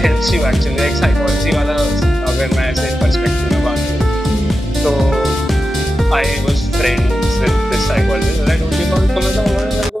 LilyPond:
<<
  \new Staff \with { instrumentName = "Alto saxophone" } { \time 4/4 \key g \minor \tempo 4 = 121 bes'8. r8. f'8. d'8. d'4 | f'8. r8. c'8. f'8. d'4 | a'8. r8. d'8. a'8. g'4 | bes'8. r8. f'8. bes'8. a'4 |
g'8. r8. d'8. c'8. c'4 | }
  \new Staff \with { instrumentName = "String machine" } { \time 4/4 \key g \minor << { <g bes bes' d''>1 | <a c' f' c''>1~ | <a c' f' c''>1 | <g bes g' d''>1~ |
<g bes g' d''>1 | } \\ { d'1~ | d'1~ | d'1~ | d'1~ |
d'1 | } >> }
  \new Staff \with { instrumentName = "Fingered electric bass" } { \clef bass \time 4/4 \key g \minor g,16 r16 g,,16 g,,16 d,16 d,16 d,16 d,16 g,,16 r16 g,,16 g,,16 g,,16 r16 g,,16 g,,16 | d,16 r16 c,16 d,16 d,16 d,16 d,16 d,16 d,16 r16 d,16 d,16 d,16 r16 d,16 d,16 | a,,16 r16 d,16 d,16 a,,16 a,,16 a,,16 a,,16 d,16 r16 d,16 d,16 d,16 r16 d,16 d,16 | g,,16 r16 f,,16 g,,16 g,,16 g,,16 g,,16 g,,16 g,,16 r16 g,,16 g,,16 g,,16 r16 g,,16 g,,16 |
g,16 r16 g,,16 g,,16 d,16 d,16 d,16 d,16 g,,16 r16 g,,16 g,,16 f,,16 r16 f,,16 f,,16 | }
  \new DrumStaff \with { instrumentName = "Drums" } \drummode { \time 4/4 <hh bd tamb>16 <hh tamb>16 <hho bd tamb>16 <hh tamb>16 <hh bd sn tamb>16 <hh tamb>16 <hho tamb>16 <hh tamb>16 <hh bd tamb>16 <hh tamb>16 <hho tamb>16 <hh tamb>16 <hh bd sn tamb>16 <hh tamb>16 <hho tamb>16 <hh tamb>16 | <hh bd tamb>16 <hh tamb>16 <hho tamb>16 <hh tamb>16 <hh bd sn tamb>16 <hh tamb>16 <hho tamb>16 <hh tamb>16 <hh bd tamb>16 <hh tamb>16 <hho bd tamb>16 <hh tamb>16 <hh bd sn tamb>16 <hh tamb>16 <hho tamb>16 <hh tamb>16 | <hh bd tamb>16 <hh tamb>16 <hho bd tamb>16 <hh tamb>16 <hh bd sn tamb>16 <hh tamb>16 <hho tamb>16 <hh tamb>16 <hh bd tamb>16 <hh tamb>16 <hho tamb>16 <hh tamb>16 <hh bd sn tamb>16 <hh tamb>16 <hho tamb>16 <hh tamb>16 | <hh bd tamb>16 <hh tamb>16 <hho tamb>16 <hh tamb>16 <hh bd sn tamb>16 <hh tamb>16 <hho tamb>16 <hh tamb>16 <hh bd tamb>16 <hh tamb>16 <hho bd tamb>16 <hh tamb>16 <hh bd sn tamb>16 <hh tamb>16 <hho tamb>16 <hh tamb>16 |
<hh bd tamb>16 <hh tamb>16 <hho bd tamb>16 <hh tamb>16 <hh bd sn tamb>16 <hh tamb>16 <hho sn tamb>16 <hh tamb>16 <hh bd tamb>16 <hh tamb>16 <hho tamb>16 <hh tamb>16 <hh bd sn tamb>16 <hc hh tamb>16 <hho tamb>16 <hc hh tamb>16 | }
>>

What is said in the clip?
helps you actually like psychology वाला अगर मैं ऐसे perspective में बात करूँ Hmm. तो I was friends with this psychologist I told about तो मतलब उन्होंने मेरे को